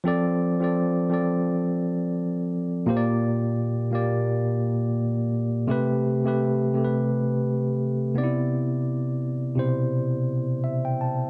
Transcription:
X:1
M:4/4
L:1/16
Q:"Swing 16ths" 1/4=85
K:Flyd
V:1 name="Tine electric piano"
[F,CAd]2 z [F,CAd]2 z [F,CAd]4- [F,CAd] z4 z | [_B,,_B,Gcd]4 z2 [B,,B,Gd]4- [B,,B,Gd] z4 z | [C,A,GB]2 z [C,A,GB]2 z [C,A,GAB]4- [C,A,GAB] z3 [C,B,_E=Ed]2- | [C,B,_E=Ed]4 z2 [B,,C,Ec]4- [B,,C,Ec] z e g a2 |]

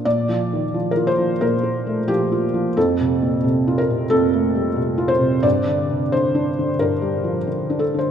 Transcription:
X:1
M:4/4
L:1/16
Q:1/4=89
K:Bb
V:1 name="Felt piano"
d4- d B c2 B4 G4 | A6 B2 A6 c2 | d4 c4 B6 A c |]
V:2 name="Felt piano" clef=bass
(3B,,2 F,2 E,2 (3F,2 F2 F,2 (3B,,2 B,2 A,2 (3F,2 F2 F,2 | (3F,,2 C,2 B,,2 (3C,2 F2 C,2 (3F,,2 A,2 G,2 (3C,2 F2 C,2 | (3G,,2 D,2 C,2 (3D,2 D2 D,2 (3G,,2 G,2 F,2 (3D,2 D2 D,2 |]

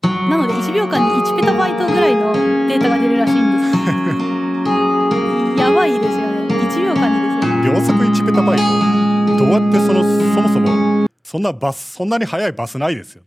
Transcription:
X:1
M:4/4
L:1/16
Q:1/4=65
K:F#
V:1 name="Steel-string acoustic guitar"
F,2 A,2 G2 A,2 G2 C2 A,2 C2 | F,2 A,2 G2 A,2 G2 C2 A,2 C2 | A,,2 G,2 F G G,2 G2 C2 G,2 C2 |]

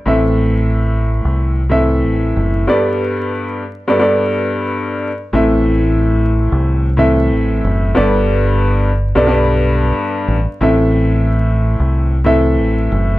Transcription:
X:1
M:4/4
L:1/16
Q:"Swing 16ths" 1/4=91
K:Am
V:1 name="Upright piano"
[A,,E,CAe]8- [A,,E,CAe] z [A,,E,CAe]6 | [G,,G,B,Ad]6 z [G,,G,B,Ad] [G,,G,B,Ad]6 z2 | [A,,E,CAe]8- [A,,E,CAe] z [A,,E,CAe]6 | [G,,G,B,Ad]6 z [G,,G,B,Ad] [G,,G,B,Ad]6 z2 |
[A,,E,CAe]8- [A,,E,CAe] z [A,,E,CAe]6 |]
V:2 name="Fingered electric bass" clef=bass
A,,,6- A,,, C,,4- C,, A,,,2 ^F,,,2 | z16 | A,,,6- A,,, C,,4- C,, A,,,2 ^F,,,2 | G,,,6- G,,, B,,,4- B,,, z2 A,,, z |
A,,,6- A,,, C,,4- C,, A,,,2 ^F,,,2 |]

